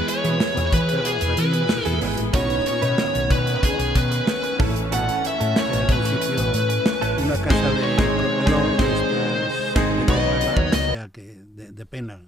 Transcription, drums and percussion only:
0.08 closed hi-hat medium
0.25 closed hi-hat soft
0.40 snare loud
0.57 closed hi-hat medium
0.73 kick medium
0.73 closed hi-hat medium
0.89 closed hi-hat medium
1.05 closed hi-hat medium
1.21 closed hi-hat medium
1.37 closed hi-hat medium
1.53 closed hi-hat medium
1.69 snare loud
1.85 closed hi-hat soft
2.01 open hi-hat medium
2.18 closed hi-hat medium
2.33 kick loud
2.33 closed hi-hat medium
2.50 closed hi-hat soft
2.66 closed hi-hat medium
2.82 closed hi-hat soft
2.98 snare loud
3.15 closed hi-hat medium
3.31 kick medium
3.31 closed hi-hat medium
3.47 closed hi-hat medium
3.63 kick medium
3.63 closed hi-hat medium
3.79 closed hi-hat medium
3.95 kick medium
3.95 closed hi-hat medium
4.12 closed hi-hat medium
4.27 snare loud
4.44 closed hi-hat medium
4.60 kick loud
4.60 open hi-hat medium
4.76 closed hi-hat medium
4.92 closed hi-hat medium
5.09 closed hi-hat medium
5.25 closed hi-hat medium
5.41 closed hi-hat medium
5.56 snare loud
5.73 closed hi-hat medium
5.89 kick medium
5.89 closed hi-hat medium
6.05 closed hi-hat medium
6.21 closed hi-hat medium
6.38 closed hi-hat medium
6.54 closed hi-hat medium
6.70 closed hi-hat medium
6.86 snare loud
7.02 closed hi-hat medium
7.18 open hi-hat medium
7.35 closed hi-hat medium
7.50 kick loud
7.50 snare loud
7.50 crash medium
7.99 kick loud
7.99 snare loud
8.47 kick loud
8.47 snare loud
8.79 kick loud
8.79 snare loud
9.76 kick loud
9.76 snare loud
9.76 crash medium
10.08 kick loud
10.08 crash loud
10.41 closed hi-hat medium
10.57 kick medium
10.72 snare loud
10.72 closed hi-hat medium
10.72 tambourine medium

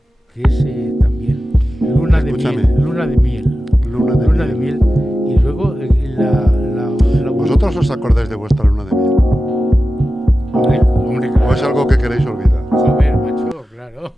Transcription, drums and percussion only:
0.45 kick loud
0.59 high conga medium
0.73 open hi-hat medium
1.00 kick loud
1.27 open hi-hat loud
1.27 high conga medium
1.54 kick loud
1.82 open hi-hat medium
1.95 high conga medium
2.09 kick loud
2.36 open hi-hat medium
2.63 kick loud
2.77 high conga medium
2.91 open hi-hat medium
3.17 kick loud
3.45 open hi-hat loud
3.45 high conga medium
3.73 kick loud
4.00 open hi-hat medium
4.14 high conga medium
4.27 kick loud
4.55 open hi-hat loud
4.81 kick loud
4.95 high conga medium
5.09 open hi-hat loud
5.36 kick loud
5.64 open hi-hat loud
5.64 high conga medium
5.90 kick loud
6.18 open hi-hat loud
6.33 high conga medium
6.46 kick loud
6.73 open hi-hat loud
7.00 kick loud
7.13 high conga medium
7.28 open hi-hat medium
7.55 kick loud
7.69 open hi-hat medium
7.81 open hi-hat loud
7.81 high conga medium
8.09 kick loud
8.37 open hi-hat loud
8.50 high conga medium
8.63 kick loud
8.91 open hi-hat loud
9.18 kick loud
9.31 high conga medium
9.31 low conga medium
9.46 open hi-hat medium
9.72 kick loud
10.00 open hi-hat medium
10.00 high conga medium
10.28 kick loud
10.55 open hi-hat medium
10.69 high conga medium
10.82 kick loud
10.96 low conga medium
11.09 open hi-hat medium
11.36 kick loud
11.50 high conga medium
11.50 low conga medium
11.64 open hi-hat medium
11.90 kick loud
12.18 open hi-hat medium
12.18 high conga medium
12.45 kick medium
12.73 open hi-hat medium
12.87 high conga medium
13.00 kick loud
13.14 low conga medium
13.27 open hi-hat medium

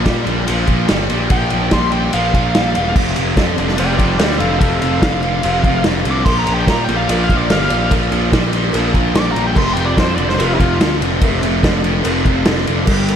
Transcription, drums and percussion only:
0.06 kick medium
0.06 snare loud
0.06 ride medium
0.27 ride medium
0.48 ride medium
0.67 kick medium
0.67 ride medium
0.88 snare loud
0.88 ride medium
1.10 ride medium
1.30 kick loud
1.30 ride medium
1.50 ride medium
1.71 kick medium
1.71 snare loud
1.71 ride medium
1.92 ride medium
2.13 ride loud
2.34 kick medium
2.34 ride medium
2.55 snare loud
2.55 ride medium
2.75 ride medium
2.96 kick loud
2.96 crash loud
3.16 ride medium
3.37 kick medium
3.37 snare loud
3.37 ride medium
3.58 ride medium
3.68 snare soft
3.78 ride loud
3.99 kick medium
3.99 ride medium
4.19 snare loud
4.19 ride loud
4.31 snare soft
4.40 ride medium
4.61 kick loud
4.61 ride loud
4.82 ride medium
5.02 kick medium
5.02 snare loud
5.02 ride medium
5.23 ride medium
5.43 ride medium
5.64 kick medium
5.64 ride medium
5.84 snare loud
5.84 ride medium
6.05 ride medium
6.26 kick loud
6.26 crash loud
6.26 cowbell loud
6.47 ride medium
6.67 kick medium
6.67 snare loud
6.67 ride loud
6.67 cowbell medium
6.89 ride medium
7.09 ride loud
7.09 cowbell medium
7.30 kick medium
7.30 ride medium
7.50 snare loud
7.50 ride loud
7.50 cowbell medium
7.61 snare soft
7.70 ride medium
7.91 kick loud
7.91 ride loud
7.91 cowbell medium
8.12 ride medium
8.32 kick medium
8.32 snare loud
8.32 ride medium
8.32 cowbell medium
8.53 ride medium
8.73 ride medium
8.73 cowbell medium
8.94 kick medium
8.94 ride medium
9.14 snare loud
9.14 ride medium
9.14 cowbell medium
9.36 ride medium
9.55 kick loud
9.55 cowbell medium
9.55 crash loud
9.77 ride medium
9.97 kick medium
9.97 snare loud
9.97 ride medium
9.97 cowbell medium
10.18 ride medium
10.29 snare soft
10.39 ride loud
10.39 cowbell loud
10.60 kick medium
10.60 ride medium
10.80 snare loud
10.80 ride loud
10.80 cowbell medium
11.02 ride medium
11.21 kick loud
11.21 ride loud
11.21 cowbell medium
11.43 ride medium
11.63 kick medium
11.63 snare loud
11.63 ride medium
11.63 cowbell medium
11.84 ride medium
12.04 ride medium
12.04 cowbell loud
12.25 kick medium
12.25 ride medium
12.45 snare loud
12.45 ride medium
12.45 cowbell medium
12.57 snare soft
12.67 ride medium
12.86 kick loud
12.86 crash loud
12.86 cowbell medium
13.07 ride medium
13.07 cowbell medium

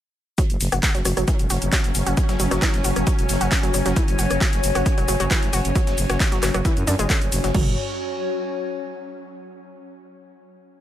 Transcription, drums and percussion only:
0.38 kick loud
0.38 closed hi-hat medium
0.38 shaker soft
0.50 closed hi-hat medium
0.50 shaker soft
0.61 closed hi-hat medium
0.61 open hi-hat loud
0.61 shaker medium
0.72 cross-stick medium
0.72 closed hi-hat medium
0.72 shaker soft
0.83 kick loud
0.83 snare loud
0.83 clap loud
0.83 closed hi-hat medium
0.83 shaker soft
0.95 closed hi-hat soft
0.95 closed hi-hat medium
0.95 shaker soft
1.05 cross-stick medium
1.05 closed hi-hat medium
1.05 open hi-hat loud
1.05 shaker medium
1.17 cross-stick medium
1.17 closed hi-hat medium
1.17 shaker soft
1.28 kick loud
1.28 closed hi-hat medium
1.28 shaker soft
1.39 closed hi-hat medium
1.39 shaker soft
1.50 closed hi-hat medium
1.50 open hi-hat loud
1.50 shaker medium
1.62 closed hi-hat medium
1.62 shaker soft
1.72 kick loud
1.72 snare loud
1.72 clap loud
1.72 closed hi-hat medium
1.72 shaker soft
1.84 closed hi-hat medium
1.84 shaker soft
1.95 closed hi-hat medium
1.95 open hi-hat loud
1.95 shaker medium
2.07 closed hi-hat medium
2.07 shaker soft
2.17 kick loud
2.17 closed hi-hat medium
2.17 shaker soft
2.29 snare medium
2.29 closed hi-hat medium
2.29 shaker soft
2.40 closed hi-hat medium
2.40 open hi-hat loud
2.40 shaker medium
2.51 cross-stick medium
2.51 snare soft
2.51 closed hi-hat medium
2.51 shaker soft
2.62 kick loud
2.62 snare loud
2.62 clap loud
2.62 closed hi-hat medium
2.62 shaker soft
2.74 snare soft
2.74 closed hi-hat medium
2.74 shaker soft
2.84 closed hi-hat medium
2.84 open hi-hat loud
2.84 shaker medium
2.96 cross-stick medium
2.96 closed hi-hat medium
2.96 shaker soft
3.07 kick loud
3.07 closed hi-hat medium
3.07 shaker soft
3.19 closed hi-hat medium
3.19 shaker soft
3.29 snare soft
3.29 closed hi-hat medium
3.29 open hi-hat loud
3.29 shaker medium
3.41 closed hi-hat medium
3.41 shaker soft
3.51 kick loud
3.51 snare loud
3.51 clap loud
3.51 closed hi-hat medium
3.51 shaker soft
3.63 closed hi-hat medium
3.63 shaker soft
3.74 closed hi-hat medium
3.74 open hi-hat loud
3.74 shaker medium
3.86 snare soft
3.86 closed hi-hat medium
3.86 shaker soft
3.96 kick loud
3.96 closed hi-hat medium
3.96 shaker soft
4.08 closed hi-hat medium
4.08 shaker soft
4.19 closed hi-hat medium
4.19 open hi-hat loud
4.19 shaker medium
4.31 cross-stick medium
4.31 closed hi-hat medium
4.31 shaker soft
4.41 kick loud
4.41 snare loud
4.41 clap loud
4.41 closed hi-hat medium
4.41 shaker soft
4.53 closed hi-hat soft
4.53 closed hi-hat medium
4.53 shaker soft
4.64 closed hi-hat medium
4.64 open hi-hat loud
4.64 shaker medium
4.75 cross-stick medium
4.75 closed hi-hat medium
4.75 shaker soft
4.86 kick loud
4.86 closed hi-hat medium
4.86 shaker soft
4.98 closed hi-hat medium
4.98 shaker soft
5.08 closed hi-hat medium
5.08 open hi-hat loud
5.08 shaker medium
5.20 closed hi-hat medium
5.20 shaker soft
5.31 kick loud
5.31 snare loud
5.31 clap loud
5.31 closed hi-hat medium
5.31 shaker soft
5.43 closed hi-hat medium
5.43 shaker soft
5.53 closed hi-hat medium
5.53 open hi-hat loud
5.53 shaker medium
5.65 closed hi-hat medium
5.65 shaker soft
5.75 kick loud
5.75 closed hi-hat medium
5.75 shaker soft
5.87 snare medium
5.87 closed hi-hat medium
5.87 shaker soft
5.98 closed hi-hat medium
5.98 open hi-hat loud
5.98 shaker medium
6.09 cross-stick loud
6.09 snare soft
6.09 closed hi-hat medium
6.09 shaker soft
6.20 kick loud
6.20 snare loud
6.20 clap loud
6.20 closed hi-hat medium
6.20 shaker soft
6.32 snare soft
6.32 closed hi-hat medium
6.32 shaker soft
6.43 cross-stick loud
6.43 clap medium
6.43 closed hi-hat medium
6.43 open hi-hat loud
6.43 shaker medium
6.54 cross-stick loud
6.54 closed hi-hat medium
6.54 shaker soft
6.65 kick loud
6.65 closed hi-hat medium
6.65 shaker soft
6.77 closed hi-hat medium
6.77 shaker soft
6.87 closed hi-hat medium
6.87 open hi-hat loud
6.87 shaker medium
6.99 closed hi-hat medium
6.99 shaker soft
7.10 kick loud
7.10 clap loud
7.10 closed hi-hat medium
7.10 shaker soft
7.22 closed hi-hat medium
7.22 shaker soft
7.32 closed hi-hat medium
7.32 open hi-hat loud
7.32 shaker medium
7.44 snare soft
7.44 closed hi-hat medium
7.44 shaker soft
7.54 kick loud
7.54 floor tom loud
7.54 crash medium

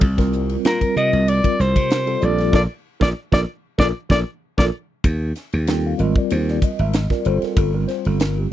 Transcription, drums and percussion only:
0.01 kick loud
0.01 ride medium
0.18 kick medium
0.18 snare soft
0.18 ride medium
0.33 hi-hat pedal medium
0.49 ride medium
0.65 snare loud
0.65 ride medium
0.81 kick medium
0.81 ride medium
0.96 hi-hat pedal medium
1.13 ride medium
1.28 ride medium
1.44 kick medium
1.44 ride medium
1.60 snare soft
1.60 hi-hat pedal medium
1.76 kick medium
1.76 ride medium
1.90 snare loud
1.90 ride medium
2.07 ride medium
2.21 hi-hat pedal medium
2.38 snare soft
2.38 ride medium
2.53 kick medium
2.53 snare medium
3.01 kick medium
3.01 snare medium
3.32 kick medium
3.32 snare medium
3.79 kick medium
3.79 snare loud
4.10 kick medium
4.10 snare medium
4.58 kick medium
4.58 snare medium
5.04 kick loud
5.04 hi-hat pedal medium
5.04 ride medium
5.36 snare soft
5.36 hi-hat pedal medium
5.36 ride medium
5.53 ride medium
5.67 snare medium
5.67 hi-hat pedal medium
5.67 ride medium
5.99 hi-hat pedal medium
5.99 ride medium
6.16 kick medium
6.30 hi-hat pedal medium
6.30 ride medium
6.48 snare soft
6.62 kick medium
6.62 hi-hat pedal medium
6.62 ride medium
6.79 ride medium
6.93 snare medium
6.93 hi-hat pedal medium
6.93 ride medium
7.10 kick medium
7.10 snare soft
7.25 hi-hat pedal medium
7.25 ride medium
7.42 snare soft
7.42 ride medium
7.56 kick loud
7.56 hi-hat pedal medium
7.56 ride medium
7.88 snare soft
7.88 hi-hat pedal medium
7.88 ride medium
8.05 ride medium
8.20 snare loud
8.20 hi-hat pedal medium
8.20 ride medium

